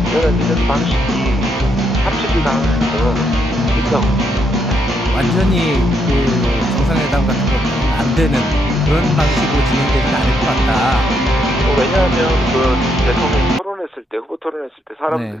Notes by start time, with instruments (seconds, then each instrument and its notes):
0.05 picked electric bass A#1, distorted electric guitar A#2 F3 A#3, snare
0.21 picked electric bass A#1, distorted electric guitar A#2 F3, kick, open hi-hat
0.39 picked electric bass A#1, distorted electric guitar A#2 F3, snare
0.56 picked electric bass A#1, distorted electric guitar A#2 F3 A#3, kick, open hi-hat
0.73 picked electric bass D2, distorted electric guitar A#2 F3, snare
0.90 picked electric bass C2, distorted electric guitar C3 G3 C4, kick, open hi-hat
1.07 picked electric bass C2, distorted electric guitar C3 G3, snare
1.26 picked electric bass C2, distorted electric guitar C3 G3, kick, open hi-hat
1.42 picked electric bass C2, distorted electric guitar C3 G3 C4, snare
1.60 picked electric bass C2, distorted electric guitar C3 G3, kick, open hi-hat
1.77 picked electric bass C2, distorted electric guitar C3 G3, snare
1.94 picked electric bass D2, distorted electric guitar C3 G3 C4, kick, open hi-hat
2.11 picked electric bass D#2, distorted electric guitar D#3 A#3 D#4, snare
2.28 picked electric bass D#2, distorted electric guitar D#3 A#3 D#4, kick, open hi-hat
2.46 picked electric bass D#2, distorted electric guitar D#3 A#3, snare
2.63 picked electric bass D#2, distorted electric guitar D#3 A#3, kick, open hi-hat
2.80 picked electric bass D#2, distorted electric guitar D#3 A#3 D#4, snare
2.97 picked electric bass D#2, distorted electric guitar D#3 A#3, kick, open hi-hat
3.15 picked electric bass D#2, distorted electric guitar D#3 A#3, snare
3.33 picked electric bass D#2, distorted electric guitar D#3 A#3 D#4, kick, snare
3.50 picked electric bass A#1, distorted electric guitar D#3 A#3, snare
3.68 picked electric bass C2, distorted electric guitar C3 G3 C4, kick, open hi-hat
3.84 picked electric bass C2, distorted electric guitar C3 G3, snare
4.02 picked electric bass C2, distorted electric guitar C3 G3, kick, open hi-hat
4.19 picked electric bass C2, distorted electric guitar C3 G3 C4, snare
4.36 picked electric bass C2, distorted electric guitar C3 G3, kick, open hi-hat
4.52 picked electric bass C2, distorted electric guitar C3 G3, snare
4.70 picked electric bass C2, distorted electric guitar C3 G3 C4, kick, open hi-hat
4.88 picked electric bass A#1, distorted electric guitar A#2 F3 A#3, snare
5.05 picked electric bass A#1, distorted electric guitar A#2 F3 A#3, kick, open hi-hat
5.22 picked electric bass A#1, distorted electric guitar A#2 F3, snare
5.40 picked electric bass A#1, distorted electric guitar A#2 F3, kick, open hi-hat
5.56 picked electric bass A#1, distorted electric guitar A#2 F3 A#3, snare
5.74 picked electric bass A#1, distorted electric guitar A#2 F3, kick, open hi-hat
5.91 picked electric bass A#1, distorted electric guitar A#2 F3, snare
6.09 picked electric bass A#1, distorted electric guitar A#2 F3 A#3, kick, open hi-hat
6.24 picked electric bass B1, distorted electric guitar A#2 F3, snare
6.44 picked electric bass C2, distorted electric guitar C3 G3 C4, kick, open hi-hat
6.59 picked electric bass C2, distorted electric guitar C3 G3, snare
6.78 picked electric bass C2, distorted electric guitar C3 G3, kick, open hi-hat
6.95 picked electric bass C2, distorted electric guitar C3 G3 C4, snare
7.13 picked electric bass C2, distorted electric guitar C3 G3, kick, open hi-hat
7.29 picked electric bass C2, distorted electric guitar C3 G3, snare
7.47 picked electric bass D2, distorted electric guitar C3 G3 C4, kick, open hi-hat
7.65 picked electric bass D#2, distorted electric guitar D#3 A#3 D#4, snare
7.81 picked electric bass D#2, distorted electric guitar D#3 A#3 D#4, kick, open hi-hat
7.99 picked electric bass D#2, distorted electric guitar D#3 A#3, snare
8.16 picked electric bass D#2, distorted electric guitar D#3 A#3, kick, open hi-hat
8.33 picked electric bass D#2, distorted electric guitar D#3 A#3 D#4, snare
8.50 picked electric bass G1, distorted electric guitar G2 D3 G3, kick, open hi-hat
8.67 picked electric bass G1, distorted electric guitar G2 D3, snare
8.86 picked electric bass G1, distorted electric guitar G2 D3 G3, kick, open hi-hat
9.02 picked electric bass B1, distorted electric guitar G2 D3, snare
9.19 picked electric bass C2, distorted electric guitar C3 G3 C4, kick, crash
9.35 picked electric bass C2, distorted electric guitar C3 G3, snare
9.39 distorted electric guitar C4
9.54 picked electric bass C2, distorted electric guitar C3 G3 C4, kick, crash
9.70 distorted electric guitar C3 G3 C4, snare
9.87 picked electric bass C3, distorted electric guitar C3 G3, overdriven electric guitar C4, kick, crash
9.91 distorted electric guitar C4
10.05 picked electric bass G1, distorted electric guitar C3 G3 C4, snare
10.23 picked electric bass C2, distorted electric guitar C3 G3 C4, kick, crash
10.39 picked electric bass C2, distorted electric guitar C3 G3 C4, snare
10.57 picked electric bass C2, distorted electric guitar C3 G3 C4, kick, crash
10.74 picked electric bass C2, distorted electric guitar C3 G3 C4, snare
10.91 picked electric bass C2, distorted electric guitar C3 G3 C4, kick, crash
11.08 distorted electric guitar C3 G3 C4, snare
11.26 distorted electric guitar C3 G3 C4, picked electric bass C3, kick, crash
11.43 picked electric bass G1, distorted electric guitar C3 G3 C4, snare
11.60 picked electric bass E2, distorted electric guitar C3 G3 C4, kick, crash
11.77 picked electric bass F1, distorted electric guitar F2 C3 F3, snare
11.95 picked electric bass F1, distorted electric guitar F2 C3 F3, kick, crash
12.12 picked electric bass F1, distorted electric guitar F2 C3 F3, snare
12.29 picked electric bass F1, distorted electric guitar F2 C3 F3, kick, crash
12.45 distorted electric guitar F2 C3 F3, snare
12.62 distorted electric guitar F2 C3 F3, picked electric bass F2, kick, crash
12.80 picked electric bass C2, distorted electric guitar F2 C3 F3, snare
12.97 picked electric bass F1, distorted electric guitar F2 C3 F3, kick, crash
13.14 picked electric bass F1, distorted electric guitar F2 C3 F3, snare
13.32 picked electric bass F1, distorted electric guitar F2 C3 F3, kick, crash
13.49 picked electric bass F1, distorted electric guitar F2 C3 F3, snare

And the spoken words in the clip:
저는 이런 방식이 합쳐질 가능성도 음, 있다고 봅니다. 네. 완전히 그 정상회담 같은 것들은 안 되는 그런 방식으로 진행되지는 않을 것 같다. 어, 왜냐하면 그 대통령 토론했을 때 후보 토론했을 때 사람 네.